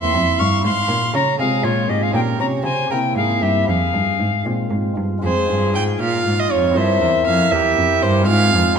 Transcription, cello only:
Already playing: E2
0.15 F2
0.40 G2
0.65 G#2
0.89 A#2
1.13 C#3
1.39 C3
1.64 A#2
1.89 G#2
2.14 A#2
2.39 C3
2.63 C#3
2.89 C3
3.15 G#2
3.41 G2
3.67 F2
3.93 G2
4.19 G#2
4.46 A#2
4.71 G#2
4.97 G2
5.23 F2
5.49 G2
5.75 G#2
6.00 A#2
6.25 G#2
6.51 F2
6.76 G2
7.01 E2
7.27 F2
7.52 E2
7.77 F2
8.02 G2
8.27 G#2
8.53 F2

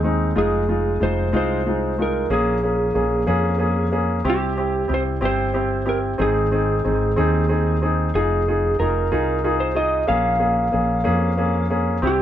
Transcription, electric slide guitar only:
0.38 G#4
1.03 C5
1.37 C5
2.02 A#4
2.33 G#4
4.30 G4
4.94 C5
5.25 C5
5.89 A#4
6.22 G#4
8.15 G#4
8.80 A#4
9.60 C5
9.76 D#5
10.08 F5
12.07 G4

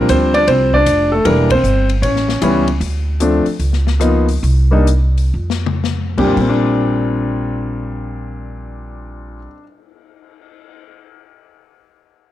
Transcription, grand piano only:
Already playing: F3 G3 D4
0.10 C4 C5
0.34 D4 D5
0.48 C4 C5
0.74 D4 D5
1.12 A3 A4
1.25 E3 G3 A#3 D4 A#4
1.51 C4 C5
2.02 C#4 C#5
2.42 E3 G3 B3 C#4
3.20 F3 A3 C4 D4
4.00 F3 A#3 B3 D#4
4.71 G3 A#3 D4 D#4
6.17 A#2 G3 C4 D4 G4
6.24 A#2
6.33 G3
6.41 C4
6.49 D4

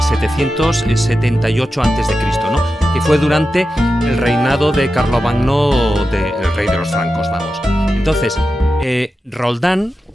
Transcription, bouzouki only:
Already playing: D5
0.15 G4
0.39 A4
0.63 A4
1.84 D5
2.09 C#5
2.57 D5
2.82 D5
3.05 C#5
3.78 A#4
4.01 A4
4.26 G4
4.50 A#4
4.74 A4
4.98 G4
5.05 A4
5.12 G4
5.72 A4
5.95 A#4
6.44 D5
6.68 E5
6.92 F5
7.40 D5
7.64 E5
7.88 A4
8.12 A#4
8.35 A#4

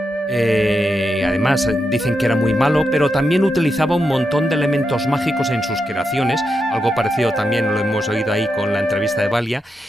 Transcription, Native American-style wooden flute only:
Already playing: D5
1.99 C5
4.00 F5
4.13 D5
4.84 F5
6.16 G5
6.33 A5
6.47 G5
6.61 A5
6.70 G5
6.81 G5
6.92 F5
7.03 G5
7.18 D5
7.34 C5
8.15 C5 D5
8.29 D5

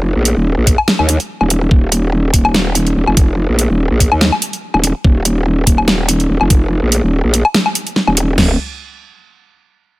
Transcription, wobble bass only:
Already playing: F1
0.16 A#1
0.37 D#1
0.57 A#1
0.99 D#2
1.41 D#1
1.71 D#1
2.34 D#1
2.96 D#1
3.07 F1
3.49 A#1
3.70 D#1
3.91 A#1
4.12 D#2
4.74 D#1
5.04 D#1
5.67 D#1
6.29 D#1
6.41 F1
6.82 A#1
7.03 D#1
7.24 A#1
8.08 D#1
8.38 D#1

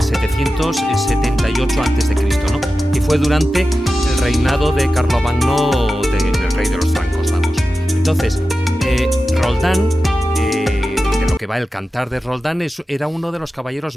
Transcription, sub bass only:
Already playing: C2
1.07 G1
1.86 C2
2.62 F2
3.24 C2
3.55 C2
3.86 C2
4.34 D#2
6.03 G1
6.81 D#2
7.57 F2
8.81 C2
9.28 D#2
10.97 G1

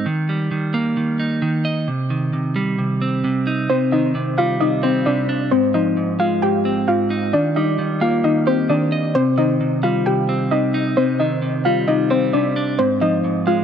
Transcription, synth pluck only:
3.70 C4 C5
3.92 D#4 D#5
4.38 F4 F5
4.60 D#4 D#5
4.83 C4 C5
5.06 D4 D5
5.51 C4 C5
5.74 D#4 D#5
6.20 F4 F5
6.42 G4 G5
6.88 F4 F5
7.33 D4 D5
7.56 D#4 D#5
8.01 F4 F5
8.24 D#4 D#5
8.47 C4 C5
8.70 D4 D5
9.15 C4 C5
9.38 D#4 D#5
9.83 F4 F5
10.06 G4 G5
10.51 D#4 D#5
10.97 C4 C5
11.20 D#4 D#5
11.65 F4 F5
11.88 D#4 D#5
12.11 C4 C5
12.33 D4 D5
12.79 C4 C5
13.01 D#4 D#5
13.47 F4 F5

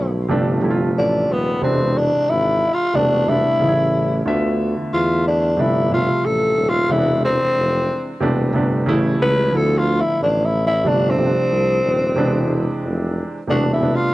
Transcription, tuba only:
Already playing: B1
0.30 G1
0.96 A1
1.30 D#1
1.62 E1
2.15 G#1
2.28 G#1
2.94 E1
3.47 A1
3.60 A1
4.26 D2
4.79 E2
4.93 E2
5.59 G1
6.11 A1
6.25 A1
6.57 D#1
6.90 E1
7.42 F1
7.56 F1
8.22 E1
8.55 G1
8.87 A1
9.21 C#2
9.54 D2
10.06 A1
10.20 A1
10.86 G1
11.38 C2
11.51 C2
11.85 D#1
12.17 E1
12.70 F1
12.83 F1
13.49 E1
14.01 A1

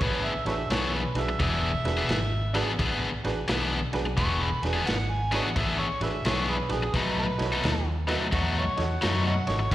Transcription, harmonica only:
0.02 B4
0.25 E5
0.47 A4 C#5 E5
0.70 F#4 A4 C#5
0.94 B4
1.18 E5
1.42 E5
4.18 C#6
4.41 B5
4.65 G#5
4.86 F#5
5.11 G#5
5.35 C#5 D#5 F#5
5.57 E5
5.79 C#5
6.03 E5
6.26 C#5
6.49 E4 G#4 B4
6.71 G#4
6.94 B4
7.19 B4
8.34 C#5 D#5 F#5
8.58 C#5
8.83 F#5
9.05 C#5
9.26 C#5 D#5 F#5
9.49 C#5

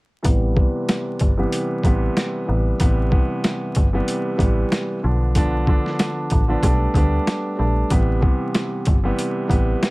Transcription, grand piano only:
0.23 C3 E3 G3 B3
0.55 C3 E3 G3 B3
1.37 C3 E3 G3 B3
1.85 C3 E3 G3 B3
2.46 C3 E3 G3 B3
2.79 C3 E3 G3 B3
3.10 C3 E3 G3 B3
3.93 C3 E3 G3 B3
4.37 C3 E3 G3 B3
5.03 D3 F3 B3 D4
5.35 D3 F3 B3 D4
5.67 D3 F3 B3 D4
6.48 D3 F3 B3 D4
6.63 G3 A3 B3 D4
6.95 G3 A3 B3 D4
7.57 G3 A3 B3 D4
7.90 C3 E3 G3 B3
8.21 C3 E3 G3 B3
9.04 C3 E3 G3 B3
9.48 C3 E3 G3 B3

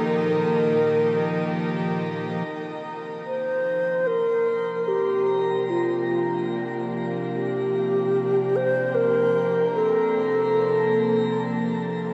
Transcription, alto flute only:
0.06 A#4
3.26 C5
4.07 A#4
4.88 G4
5.70 F4
7.33 G4
8.56 C5
8.95 A#4
9.76 A4

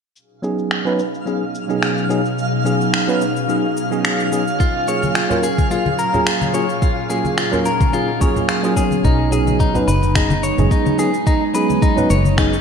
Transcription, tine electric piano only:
0.42 F#3 B3 C#4 D#4 G#4
0.85 F#3 B3 C#4 D#4 B4
1.26 F#3 B3 C#4 D#4 G#4
1.68 F#3 B3 C#4 D#4 G#4
2.09 F#3 B3 C#4 D#4 G#4
2.64 F#3 B3 C#4 D#4 G#4
3.07 F#3 B3 C#4 D#4 B4
3.48 F#3 B3 C#4 D#4 G#4
3.91 F#3 B3 C#4 D#4 G#4
4.31 F#3 B3 C#4 D#4 G#4
4.87 F#3 A#3 C#4 F4 G#4
5.30 F#3 A#3 C#4 F4 A#4
5.70 F#3 A#3 C#4 F4 G#4
6.13 F#3 A#3 C#4 F4 G#4
6.53 F#3 A#3 C#4 F4 G#4
7.09 F#3 A#3 C#4 F4 G#4
7.52 F#3 A#3 C#4 F4 A#4
7.92 F#3 A#3 C#4 F4 G#4
8.20 F#3 A#3 C#4 F4 G#4
8.63 F#3 A#3 C#4 F4 G#4
8.76 F#3 B3 C#4 D#4 G#4
9.31 F#3 B3 C#4 D#4 G#4
9.74 F#3 B3 C#4 D#4 B4
10.15 F#3 B3 C#4 D#4 G#4
10.58 F#3 B3 C#4 D#4 G#4
10.98 F#3 B3 C#4 D#4 G#4
11.54 F#3 B3 C#4 D#4 G#4
11.96 F#3 B3 C#4 D#4 B4
12.37 F#3 B3 C#4 D#4 G#4

